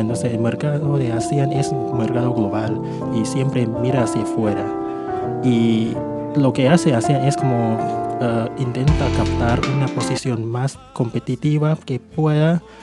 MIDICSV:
0, 0, Header, 1, 5, 480
1, 0, Start_track
1, 0, Key_signature, 0, "major"
1, 0, Tempo, 731707
1, 64, Time_signature, 4, 2, 24, 8
1, 6677, End_track
2, 0, Start_track
2, 0, Title_t, "Clean electric guitar"
2, 0, Program_c, 0, 27
2, 5838, Note_on_c, 0, 64, 99
2, 6321, Note_off_c, 0, 64, 0
2, 6324, Note_on_c, 0, 62, 95
2, 6557, Note_on_c, 0, 60, 69
2, 6561, Note_off_c, 0, 62, 0
2, 6677, Note_off_c, 0, 60, 0
2, 6677, End_track
3, 0, Start_track
3, 0, Title_t, "Upright piano"
3, 0, Program_c, 1, 0
3, 0, Control_c, 1, 64, 127
3, 0, Note_on_c, 1, 41, 51
3, 0, Note_on_c, 1, 52, 47
3, 0, Note_on_c, 1, 57, 55
3, 0, Note_on_c, 1, 64, 85
3, 0, Note_on_c, 1, 65, 79
3, 0, Note_on_c, 1, 67, 89
3, 55, Note_on_c, 1, 62, 73
3, 60, Note_on_c, 1, 43, 43
3, 65, Note_on_c, 1, 53, 40
3, 70, Note_on_c, 1, 59, 43
3, 74, Note_off_c, 1, 57, 0
3, 74, Note_off_c, 1, 67, 0
3, 74, Control_c, 1, 64, 0
3, 77, Note_off_c, 1, 41, 0
3, 77, Note_off_c, 1, 64, 0
3, 79, Note_off_c, 1, 52, 0
3, 80, Note_off_c, 1, 65, 0
3, 175, Control_c, 1, 64, 127
3, 409, Note_off_c, 1, 43, 0
3, 411, Note_off_c, 1, 53, 0
3, 414, Note_off_c, 1, 59, 0
3, 539, Note_on_c, 1, 64, 70
3, 554, Note_off_c, 1, 62, 0
3, 734, Note_off_c, 1, 64, 0
3, 744, Note_on_c, 1, 64, 64
3, 774, Note_on_c, 1, 65, 82
3, 780, Note_off_c, 1, 64, 0
3, 1002, Note_off_c, 1, 65, 0
3, 1016, Note_on_c, 1, 67, 84
3, 1260, Note_on_c, 1, 64, 84
3, 1268, Note_off_c, 1, 67, 0
3, 1416, Note_on_c, 1, 62, 70
3, 1423, Note_off_c, 1, 64, 0
3, 1720, Note_off_c, 1, 62, 0
3, 1741, Note_on_c, 1, 48, 48
3, 1744, Note_on_c, 1, 52, 50
3, 1750, Note_on_c, 1, 57, 53
3, 1753, Control_c, 1, 64, 0
3, 1871, Control_c, 1, 64, 127
3, 1976, Note_on_c, 1, 60, 65
3, 2434, Note_off_c, 1, 60, 0
3, 2437, Note_off_c, 1, 48, 0
3, 2438, Note_off_c, 1, 52, 0
3, 2441, Note_off_c, 1, 57, 0
3, 2453, Note_on_c, 1, 62, 76
3, 2485, Note_off_c, 1, 62, 0
3, 2555, Note_on_c, 1, 65, 61
3, 2605, Note_on_c, 1, 64, 108
3, 2618, Note_off_c, 1, 65, 0
3, 2914, Note_off_c, 1, 64, 0
3, 2933, Note_on_c, 1, 67, 82
3, 3331, Note_on_c, 1, 66, 86
3, 3347, Note_off_c, 1, 67, 0
3, 3426, Note_on_c, 1, 47, 55
3, 3430, Note_on_c, 1, 51, 49
3, 3433, Control_c, 1, 64, 0
3, 3434, Note_on_c, 1, 58, 62
3, 3549, Control_c, 1, 64, 127
3, 3637, Note_off_c, 1, 66, 0
3, 3881, Note_off_c, 1, 47, 0
3, 3883, Note_off_c, 1, 51, 0
3, 3885, Note_off_c, 1, 58, 0
3, 3902, Note_on_c, 1, 62, 70
3, 3908, Note_on_c, 1, 46, 41
3, 3912, Note_on_c, 1, 50, 40
3, 3914, Control_c, 1, 64, 0
3, 3915, Note_on_c, 1, 57, 51
3, 4040, Control_c, 1, 64, 127
3, 4357, Note_off_c, 1, 62, 0
3, 4376, Note_on_c, 1, 64, 75
3, 4603, Note_off_c, 1, 64, 0
3, 4618, Note_on_c, 1, 65, 96
3, 4672, Note_off_c, 1, 65, 0
3, 4860, Note_on_c, 1, 67, 76
3, 5101, Note_off_c, 1, 46, 0
3, 5104, Note_off_c, 1, 50, 0
3, 5107, Note_off_c, 1, 57, 0
3, 5108, Note_on_c, 1, 65, 84
3, 5109, Note_off_c, 1, 67, 0
3, 5111, Note_on_c, 1, 46, 45
3, 5113, Note_on_c, 1, 50, 41
3, 5117, Note_on_c, 1, 57, 47
3, 5324, Note_off_c, 1, 46, 0
3, 5325, Note_off_c, 1, 50, 0
3, 5328, Note_off_c, 1, 57, 0
3, 5560, Note_off_c, 1, 65, 0
3, 5823, Note_on_c, 1, 53, 90
3, 5825, Note_on_c, 1, 60, 73
3, 5833, Note_on_c, 1, 64, 77
3, 5834, Control_c, 1, 64, 0
3, 5837, Note_on_c, 1, 67, 75
3, 5845, Note_on_c, 1, 69, 93
3, 5933, Control_c, 1, 64, 127
3, 6353, Note_off_c, 1, 53, 0
3, 6354, Note_off_c, 1, 60, 0
3, 6358, Note_off_c, 1, 64, 0
3, 6360, Note_off_c, 1, 67, 0
3, 6364, Note_off_c, 1, 69, 0
3, 6539, Note_on_c, 1, 53, 78
3, 6545, Note_on_c, 1, 60, 71
3, 6549, Note_on_c, 1, 64, 73
3, 6556, Note_on_c, 1, 67, 69
3, 6561, Note_on_c, 1, 72, 76
3, 6677, Note_off_c, 1, 53, 0
3, 6677, Note_off_c, 1, 60, 0
3, 6677, Note_off_c, 1, 64, 0
3, 6677, Note_off_c, 1, 67, 0
3, 6677, Note_off_c, 1, 72, 0
3, 6677, End_track
4, 0, Start_track
4, 0, Title_t, "Fingered electric bass"
4, 0, Program_c, 2, 33
4, 5826, Note_on_c, 2, 29, 108
4, 6279, Note_off_c, 2, 29, 0
4, 6677, End_track
5, 0, Start_track
5, 0, Title_t, "Drums"
5, 5823, Note_on_c, 9, 36, 110
5, 5824, Note_on_c, 9, 49, 104
5, 5826, Note_on_c, 9, 42, 100
5, 5889, Note_off_c, 9, 36, 0
5, 5889, Note_off_c, 9, 49, 0
5, 5891, Note_off_c, 9, 42, 0
5, 5994, Note_on_c, 9, 42, 50
5, 6059, Note_off_c, 9, 42, 0
5, 6074, Note_on_c, 9, 42, 65
5, 6140, Note_off_c, 9, 42, 0
5, 6224, Note_on_c, 9, 42, 42
5, 6290, Note_off_c, 9, 42, 0
5, 6318, Note_on_c, 9, 37, 97
5, 6320, Note_on_c, 9, 42, 84
5, 6384, Note_off_c, 9, 37, 0
5, 6385, Note_off_c, 9, 42, 0
5, 6477, Note_on_c, 9, 42, 44
5, 6542, Note_off_c, 9, 42, 0
5, 6563, Note_on_c, 9, 42, 66
5, 6629, Note_off_c, 9, 42, 0
5, 6677, End_track
0, 0, End_of_file